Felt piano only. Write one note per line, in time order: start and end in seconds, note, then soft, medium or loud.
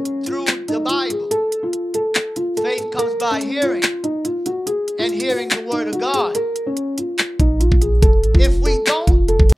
0.00 0.24 C#4 medium
0.27 0.66 F4 medium
0.69 0.88 D#4 medium
0.89 1.09 F4 medium
1.10 1.30 G#4 medium
1.31 1.61 A4 loud
1.63 1.92 F4 medium
1.95 2.34 A4 medium
2.36 2.56 F4 medium
2.57 2.76 A4 medium
2.78 2.98 A4 medium
2.99 3.29 A#4 loud
3.31 3.60 C#4 medium
3.63 4.02 F4 medium
4.04 4.24 D#4 medium
4.25 4.45 F4 medium
4.46 4.66 F#4 medium
4.66 4.97 G#4 medium
4.99 5.28 F4 medium
5.30 5.69 F#4 medium
5.72 5.92 D#4 medium
5.93 6.13 F#4 medium
6.14 6.34 G#4 medium
6.35 6.65 A#4 medium
6.66 6.96 C#4 medium
6.98 7.37 F4 medium
7.40 7.60 D#4 medium
7.60 7.80 F4 medium
7.81 8.01 G#4 medium
8.02 8.32 A4 loud
8.34 8.63 F4 medium
8.66 9.05 A4 medium
9.08 9.27 F4 medium
9.28 9.48 A4 medium
9.49 9.53 A4 medium